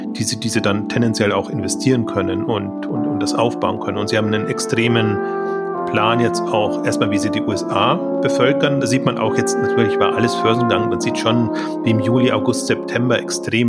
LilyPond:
<<
  \new Staff \with { instrumentName = "Alto flute" } { \time 3/4 \key d \dorian \tempo 4 = 68 a2 e'8 d'8~ | d'4 a'4 g'4 | f'4 d'4 e'8 cis'8~ | cis'8 r8 g'4 f'4 |
dis'4 bis4 r4 | }
  \new Staff \with { instrumentName = "Grand piano" } { \time 3/4 \key d \dorian a,8 <g b d' e'>4 <g b d' e'>4 <g b d' e'>8 | \tuplet 3/2 { d,8 f8 a8 b8 a8 b8 f8 a8 f8 } | \tuplet 3/2 { f,8 f8 a8 b8 a8 b8 f8 a8 f8 } | \tuplet 3/2 { bes,,8 f8 bes8 des'8 bes8 des'8 f8 bes8 f8 } |
\tuplet 3/2 { cis,8 eis8 gis8 cis'8 gis8 cis'8 eis8 gis8 eis8 } | }
>>